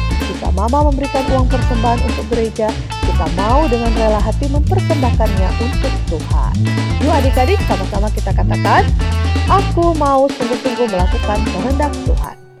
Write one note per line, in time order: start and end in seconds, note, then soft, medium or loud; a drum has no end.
0.11 0.42 D2 medium
0.11 0.20 A4 medium
0.11 snare soft
0.11 closed hi-hat medium
0.21 0.29 C5 medium
0.21 snare loud
0.21 closed hi-hat soft
0.21 ride medium
0.34 snare soft
0.34 closed hi-hat soft
0.45 0.92 D2 medium
0.45 ride medium
0.58 closed hi-hat medium
0.68 closed hi-hat soft
0.68 ride medium
0.81 kick medium
0.81 closed hi-hat soft
0.92 1.24 A1 medium
0.92 ride medium
1.04 1.27 A4 medium
1.04 closed hi-hat medium
1.04 ride soft
1.15 snare loud
1.15 closed hi-hat soft
1.15 ride medium
1.28 1.94 A1 medium
1.28 1.35 F#4 medium
1.28 snare medium
1.28 closed hi-hat soft
1.39 kick medium
1.39 ride medium
1.51 1.58 D4 medium
1.51 snare soft
1.51 closed hi-hat medium
1.62 1.74 D4 medium
1.62 kick loud
1.62 closed hi-hat soft
1.62 ride medium
1.75 1.97 C5 medium
1.75 snare soft
1.75 closed hi-hat soft
1.86 snare soft
1.86 ride medium
1.98 2.29 D2 medium
1.98 2.08 A4 medium
1.98 closed hi-hat medium
1.98 ride soft
2.09 2.17 C5 medium
2.09 snare loud
2.09 closed hi-hat soft
2.09 ride medium
2.21 closed hi-hat soft
2.33 2.79 D2 medium
2.33 snare medium
2.33 ride medium
2.45 closed hi-hat medium
2.56 closed hi-hat soft
2.56 ride medium
2.68 snare loud
2.68 closed hi-hat soft
2.68 ride medium
2.79 3.02 A1 medium
2.92 3.14 A4 medium
2.92 closed hi-hat medium
2.92 ride medium
3.02 3.15 A1 medium
3.02 snare loud
3.02 closed hi-hat soft
3.02 ride medium
3.15 3.24 D2 medium
3.15 3.22 F#4 medium
3.15 closed hi-hat soft
3.15 ride soft
3.26 3.82 A1 medium
3.26 snare loud
3.26 ride medium
3.38 3.45 D4 medium
3.38 snare loud
3.38 closed hi-hat medium
3.38 ride medium
3.49 3.61 A3 medium
3.49 kick loud
3.49 closed hi-hat soft
3.49 ride medium
3.62 3.84 G4 medium
3.62 snare soft
3.62 closed hi-hat soft
3.73 ride medium
3.85 4.17 A1 medium
3.85 3.95 E4 medium
3.85 snare soft
3.85 closed hi-hat medium
3.96 4.04 G4 medium
3.96 snare loud
3.96 closed hi-hat soft
3.96 ride medium
4.09 snare soft
4.09 closed hi-hat soft
4.20 4.67 A1 medium
4.20 ride medium
4.32 closed hi-hat medium
4.43 closed hi-hat soft
4.43 ride medium
4.56 kick medium
4.56 closed hi-hat soft
4.67 4.99 A2 medium
4.67 ride medium
4.79 5.02 E4 medium
4.79 closed hi-hat medium
4.79 ride soft
4.90 snare loud
4.90 closed hi-hat soft
4.90 ride medium
5.02 5.69 E2 medium
5.02 5.10 C4 medium
5.02 snare medium
5.02 closed hi-hat soft
5.14 kick medium
5.14 ride medium
5.26 5.33 A3 medium
5.26 snare soft
5.26 closed hi-hat medium
5.37 5.49 A3 loud
5.37 kick loud
5.37 closed hi-hat soft
5.37 ride medium
5.50 5.72 G4 medium
5.50 snare soft
5.50 closed hi-hat soft
5.61 snare medium
5.61 ride medium
5.73 6.04 A1 medium
5.73 5.83 E4 medium
5.73 closed hi-hat medium
5.73 ride soft
5.83 5.92 G4 medium
5.83 snare loud
5.83 closed hi-hat soft
5.83 ride medium
5.96 closed hi-hat soft
6.08 6.54 A1 medium
6.08 ride medium
6.20 snare soft
6.20 closed hi-hat medium
6.30 kick loud
6.30 closed hi-hat soft
6.30 ride medium
6.43 closed hi-hat soft
6.54 6.87 A2 medium
6.54 ride medium
6.67 6.89 E4 medium
6.67 snare soft
6.67 closed hi-hat medium
6.77 snare loud
6.77 closed hi-hat soft
6.77 ride medium
6.90 7.57 E2 medium
6.90 6.97 C4 medium
6.90 closed hi-hat soft
6.90 ride soft
7.01 snare medium
7.01 ride medium
7.07 snare medium
7.07 ride medium
7.13 7.20 A3 medium
7.13 snare medium
7.13 closed hi-hat medium
7.13 ride medium
7.19 snare medium
7.19 ride medium
7.24 7.36 A3 medium
7.24 kick loud
7.24 closed hi-hat soft
7.24 ride medium
7.37 7.59 G4 medium
7.37 snare soft
7.37 closed hi-hat soft
7.48 ride medium
7.60 7.91 A1 medium
7.60 7.70 E4 medium
7.60 snare soft
7.60 closed hi-hat medium
7.70 7.79 G4 medium
7.70 snare loud
7.70 closed hi-hat soft
7.70 ride medium
7.84 snare soft
7.84 closed hi-hat soft
7.94 8.42 A1 medium
7.94 ride medium
8.07 closed hi-hat medium
8.18 closed hi-hat soft
8.18 ride medium
8.31 kick medium
8.31 closed hi-hat soft
8.42 8.74 A2 medium
8.54 8.76 E4 medium
8.54 closed hi-hat medium
8.65 snare loud
8.65 closed hi-hat soft
8.65 ride medium
8.77 9.44 E2 medium
8.77 8.84 C4 medium
8.77 snare medium
8.77 closed hi-hat soft
8.88 kick medium
8.88 ride medium
9.01 9.08 A3 medium
9.01 snare soft
9.01 closed hi-hat medium
9.12 9.24 A3 medium
9.12 closed hi-hat soft
9.12 ride medium
9.24 9.47 G4 medium
9.24 snare soft
9.24 closed hi-hat soft
9.36 snare loud
9.36 ride medium
9.48 9.79 A1 medium
9.48 9.58 E4 medium
9.48 snare soft
9.48 closed hi-hat medium
9.58 9.67 G4 medium
9.58 snare loud
9.58 closed hi-hat medium
9.58 ride medium
9.71 closed hi-hat soft
9.82 10.06 A1 medium
9.82 ride medium
9.95 snare soft
9.95 closed hi-hat medium
10.06 closed hi-hat medium
10.06 ride medium
10.18 closed hi-hat soft
10.29 snare medium
10.29 ride medium
10.41 10.51 A3 medium
10.41 snare loud
10.41 closed hi-hat medium
10.41 ride medium
10.53 snare loud
10.53 closed hi-hat soft
10.53 ride medium
10.65 10.72 A3 medium
10.65 snare loud
10.65 closed hi-hat soft
10.65 ride medium
10.76 10.87 A3 medium
10.76 ride medium
10.88 10.98 G3 medium
10.88 closed hi-hat medium
10.99 11.32 D2 medium
10.99 11.11 D4 medium
10.99 kick loud
10.99 closed hi-hat medium
10.99 ride medium
11.12 11.34 C5 medium
11.12 snare soft
11.12 closed hi-hat soft
11.23 11.37 C4 medium
11.23 11.37 F#4 medium
11.23 11.37 D5 medium
11.23 ride medium
11.35 11.67 D2 medium
11.35 11.45 A4 medium
11.35 snare soft
11.35 closed hi-hat medium
11.46 11.54 C5 medium
11.46 snare loud
11.46 closed hi-hat medium
11.46 ride medium
11.59 11.80 C4 medium
11.59 11.80 F#4 medium
11.59 11.80 D5 medium
11.59 snare soft
11.59 closed hi-hat soft
11.70 12.17 D2 medium
11.70 ride medium
11.82 12.03 C4 medium
11.82 12.03 F#4 medium
11.82 12.03 D5 medium
11.82 closed hi-hat medium
11.93 closed hi-hat medium
11.93 ride medium
12.06 kick medium
12.06 closed hi-hat soft
12.17 12.24 A1 medium
12.17 ride medium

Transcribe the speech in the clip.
Jika mama memberikan uang persembahan untuk gereja, kita mau dengan rela hati mempersembahkannya untuk Tuhan. Yuk adik-adik sama-sama kita katakan, aku mau sungguh-sungguh melakukan kehendak Tuhan.